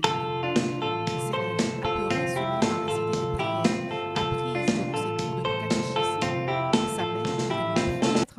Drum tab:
HH |x---x---x---x---|x---x---x---x---|x---x---x---x---|x---x-----------|
SD |----o-------o---|----o-------o---|----o-------o---|----o---oo--o-oo|
BD |o---o---o---o---|o---o---o---o---|o---o---o---o---|o---o---o---o---|